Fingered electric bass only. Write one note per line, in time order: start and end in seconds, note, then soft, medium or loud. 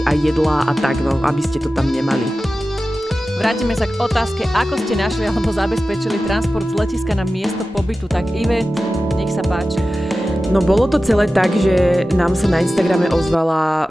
0.11 0.36 C2 medium
0.61 0.73 C3 medium
0.94 1.07 C2 medium
1.11 1.36 C3 medium
1.61 1.73 C2 medium
1.78 2.03 C3 medium
2.44 2.94 G1 medium
3.27 3.40 G2 medium
3.61 3.73 G1 medium
3.77 4.02 G2 medium
4.11 4.36 E2 medium
4.44 4.69 D2 medium
4.94 5.07 D2 medium
5.10 5.23 A#1 medium
5.27 5.40 B1 medium
5.44 5.69 C2 medium
5.94 6.07 C3 medium
6.27 6.40 C2 medium
6.44 6.69 C3 medium
6.94 7.07 C2 medium
7.11 7.36 C3 medium
7.78 8.03 C#2 medium
8.11 8.36 D2 medium
8.61 8.73 D3 medium
8.94 9.07 D2 medium
9.11 9.36 D3 loud
9.44 9.69 D2 medium
9.78 10.03 D2 medium
10.28 10.40 D2 medium
10.44 10.57 A#1 medium
10.61 10.73 B1 medium
10.77 11.02 C2 medium
11.28 11.40 C3 medium
11.61 11.73 C2 medium
11.77 12.03 C3 medium
12.28 12.40 C2 medium
12.44 12.69 C3 medium
13.11 13.35 G1 medium